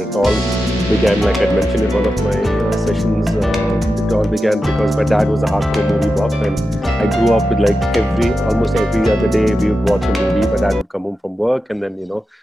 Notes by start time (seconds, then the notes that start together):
Already playing: D3 G3 A#3 C4 F4 G4 A#4 D5 F5
0.12 cabasa
0.23 B1 B3 F#4 A4 C#5 E5, kick, crash, downlifter, cabasa
0.38 high conga
0.52 cabasa
0.67 high conga, cabasa
0.80 low conga, cabasa
1.07 kick, low conga, cabasa, low woodblock
1.21 B3 F#4 A4 C#5 E5, kick, cabasa
1.35 C#5, finger snap, cabasa
1.50 low conga
1.62 kick, high bongo, cabasa, low woodblock
1.77 high conga, cabasa
1.90 B4, cabasa
2.04 high bongo
2.12 B4
2.17 F#1 A4, cabasa
2.32 high conga, cabasa
2.43 A1 A3 E4 G4 B4 D5, kick, cabasa
2.60 high conga
2.72 cabasa, low woodblock
2.87 high conga, cabasa
2.99 low conga, cabasa
3.27 low conga, cabasa, low woodblock
3.42 A3 E4 G4 B4 D5, kick, cabasa
3.54 finger snap, kick, cabasa
3.70 low conga
3.81 kick, high bongo, high conga, cabasa
3.97 cabasa
4.10 cabasa
4.24 high bongo
4.37 cabasa
4.52 cabasa
4.62 D2 D3 D4 G4 C5, kick, cabasa
4.66 E5
4.79 high conga
4.92 cabasa
5.07 high conga, cabasa
5.19 low conga, cabasa
5.47 kick, low conga, cabasa, low woodblock
5.60 D3 D4 G4 C5 E5, kick, cabasa
5.74 C5, finger snap, cabasa
5.89 low conga
6.02 kick, high bongo, cabasa, low woodblock
6.17 high conga, cabasa
6.30 D5, cabasa
6.44 high bongo
6.57 A1, cabasa
6.72 high conga, cabasa
6.82 C2 C4 G4 A#4 D5, kick, cabasa
6.86 E5 F5
7.00 high conga
7.11 F5, cabasa, low woodblock
7.27 high conga, cabasa
7.39 low conga, cabasa
7.66 low conga, cabasa, low woodblock
7.81 C4 G4 A#4 D5 F5, kick, cabasa
7.94 finger snap, kick, cabasa
8.11 low conga
8.21 G1 C4 G4 A#4 D5 F5, kick, high bongo, high conga, cabasa
8.37 cabasa
8.50 cabasa
8.65 high bongo
8.76 C4 G4 A#4 D5 F5, cabasa
8.92 cabasa
9.03 B1 B3 F#4 A4 C#5 E5, kick, cabasa
9.20 high conga
9.32 cabasa
9.47 high conga, cabasa
9.59 low conga, cabasa
9.87 kick, low conga, cabasa, low woodblock
10.02 B3 F#4 A4 C#5 E5, kick, cabasa
10.15 C#5, finger snap, cabasa
10.30 low conga
10.42 kick, high bongo, cabasa, low woodblock
10.57 high conga, cabasa
10.70 B4, cabasa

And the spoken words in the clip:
It all began, like I'd mentioned in one of my uh, sessions, uh, it all began because my dad was a hardcore movie buff and I grew up with like every, almost every other day we would watch a movie. My dad would come home from work and then, you know,